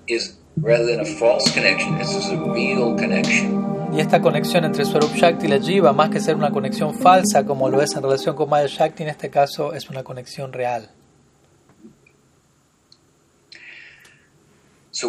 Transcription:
0.56 5.86 D#3 medium
0.56 1.45 D#3 medium
0.56 4.08 G3 medium
0.56 5.86 A#3 medium
0.56 4.08 D#4 medium
0.56 5.86 G4 medium
0.56 4.08 G4 medium
0.56 4.08 D5 medium
0.56 4.08 D6 medium
1.01 2.34 D#4 medium
1.46 1.89 D#3 medium
1.46 snare loud
1.68 3.01 D4 medium
1.90 2.33 D#3 medium
2.34 3.21 D#3 medium
2.78 4.12 D#4 medium
3.22 3.66 D#3 medium
3.22 snare loud
3.46 4.12 D4 medium
3.67 4.12 D#3 medium
4.12 5.00 G#3 medium
4.12 5.88 G#3 medium
4.12 5.88 C4 medium
4.57 5.90 G4 medium
5.01 5.44 G#3 medium
5.01 snare loud
5.23 6.57 C4 medium
5.45 5.89 G#3 medium
5.90 6.78 G#3 medium
6.34 7.67 G4 medium
6.79 7.22 G#3 medium
7.01 7.67 C4 medium
7.23 7.68 G#3 medium
7.62 12.06 D4 medium
7.68 12.12 D#4 medium
7.74 12.18 G4 medium

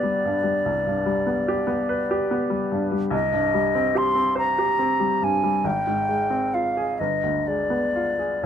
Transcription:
0.00 0.62 C2 soft
0.00 0.25 G2 soft
0.00 0.03 G3 soft
0.00 0.37 G3 soft
0.00 1.27 B3 soft
0.00 1.48 G4 soft
0.00 1.89 B4 soft
0.00 2.86 D5 soft
0.25 0.58 G2 soft
0.43 0.77 G3 soft
0.66 3.09 C2 soft
0.86 1.19 G2 soft
1.06 1.39 G3 soft
1.27 1.60 B3 soft
1.48 1.82 G4 soft
1.67 2.01 B3 soft
1.89 2.23 B4 soft
2.11 2.44 G4 soft
2.31 2.64 B3 soft
2.50 2.84 G3 soft
2.72 3.05 G2 soft
2.91 3.13 G3 soft
3.11 5.58 C2 soft
3.11 3.99 D#5 medium
3.32 3.66 G2 soft
3.54 3.87 G3 soft
3.75 4.08 C4 soft
3.95 4.28 G4 soft
3.95 4.37 C6 medium
4.15 4.49 C4 soft
4.35 4.69 C5 soft
4.35 5.25 A#5 medium
4.58 4.91 G4 soft
4.79 5.12 C4 soft
5.00 5.34 G3 soft
5.22 5.56 G2 soft
5.22 5.68 G#5 medium
5.43 5.64 G3 soft
5.64 6.94 G#1 soft
5.64 6.56 G5 medium
5.87 6.22 G#2 soft
6.09 6.44 G#3 soft
6.30 6.66 C4 soft
6.54 6.90 F4 soft
6.54 7.01 F5 medium
6.77 6.99 G#4 soft
6.99 8.40 G1 soft
6.99 7.49 D#5 soft
7.23 7.60 D2 soft
7.47 7.85 G#3 soft
7.47 8.45 D5 soft
7.70 8.08 B3 soft
7.96 8.34 F4 soft
8.19 8.44 G#4 soft

